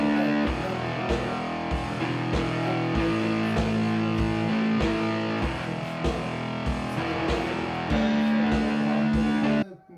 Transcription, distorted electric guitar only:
Already playing: D3 A3 D4
0.45 E2 B2 E3
2.00 E2 B2 E3
2.33 E2 B2 E3
2.94 A2 E3 A3
4.49 A2 E3 A3
4.79 A2 E3 A3
5.42 E2 B2 E3
6.97 E2 B2 E3
7.28 E2 B2 E3
7.90 D3 A3 D4
9.43 D3 A3 D4

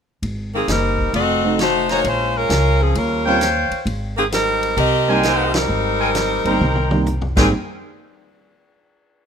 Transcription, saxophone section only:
0.54 D#3 A#3 C4 G#4
0.69 G3 C4 D#4 A#4
1.14 C4 F#4 A4 D#5
1.61 A3 D#4 F#4 C5
1.90 A#3 D#4 F#4 C#5
2.06 G#3 C#4 F4 C5
2.36 G#3 C#4 F4 A#4
2.81 F3 C4 C#4 G#4
2.97 G3 C#4 F4 A#4
4.17 D#3 A#3 C4 G#4
4.32 G3 C4 D#4 A#4
4.77 C4 G4 A#4 D#5
5.25 A#3 D#4 G4 C5
5.55 G3 C4 D#4 A#4
7.37 D#3 A#3 C4 G#4

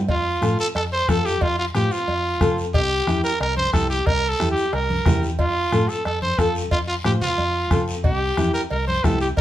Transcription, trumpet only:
0.10 F4
0.60 A4
0.76 A4
0.92 C5
1.09 A4
1.26 G4
1.42 F4
1.59 F4
1.75 G4
1.92 F4
2.74 G4
3.24 A#4
3.41 A#4
3.57 C5
3.73 A4
3.90 G4
4.06 A#4
4.29 A4
4.51 G4
4.73 A#4
5.40 F4
5.89 A4
6.06 A4
6.22 C5
6.39 A4
6.71 F4
6.88 F4
7.05 G4
7.21 F4
8.04 G4
8.54 A#4
8.71 A#4
8.87 C5
9.04 A4
9.21 G4
9.37 A#4

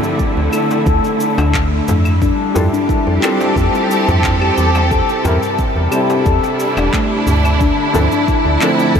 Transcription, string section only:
Already playing: D3 A3 E4
2.21 G3
2.67 G4
3.00 C4
3.19 A4
4.92 C3
5.47 G3
6.13 D4 E4
7.62 D3
8.56 A3

